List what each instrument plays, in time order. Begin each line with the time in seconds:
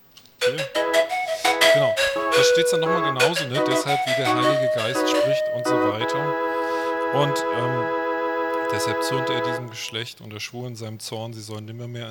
0.41 pan flute B4
0.58 pan flute C#5
0.75 transistor combo organ E4 G#4 B4, pan flute D#5
0.94 pan flute E5
1.10 pan flute F#5
1.27 pan flute E5
1.44 transistor combo organ E4 G#4 B4, pan flute F#5
1.61 pan flute E5
1.96 pan flute C#5
2.16 transistor combo organ E4 G#4 C#5
2.31 pan flute B4
2.86 transistor combo organ E4 G#4 C#5
3.20 pan flute B4
3.36 pan flute C#5
3.55 transistor combo organ D#4 F#4 B4, pan flute D#5
3.71 pan flute E5
3.88 pan flute F#5
4.06 pan flute E5
4.25 transistor combo organ D#4 F#4 C#5, pan flute F#5
4.42 pan flute D#5
4.78 pan flute C#5
4.94 transistor combo organ D#4 F#4 B4
5.13 pan flute D5
5.26 pan flute D#5
5.65 transistor combo organ D#4 F#4 B4
6.01 transistor combo organ E4 G#4 B4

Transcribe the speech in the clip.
Hier. Genau. Da steht es dann nochmal genauso, ne? deshalb wie der Heilige Geist spricht und so weiter. Und ähm, deshalb zürnt er diesem Geschlecht und er schwur in seinem Zorn, sie sollen nimmer mehr